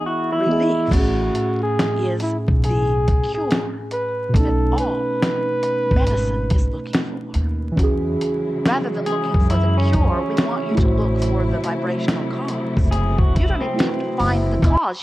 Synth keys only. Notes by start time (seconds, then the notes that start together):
Already playing: E3 B3 G#4 D#5
0.46 E3 B3 D#5
0.52 G#4
0.87 A2 A3
0.95 C#4 G#4
4.29 B2 A3
4.36 C#4 D#4
7.72 E3
7.76 C#4 F#4
7.83 G#4
10.71 A3 E4
10.78 F#4
10.82 C5
13.74 A3 E4 F#4
13.79 B4
14.59 E3 B3
14.66 D#5 G#5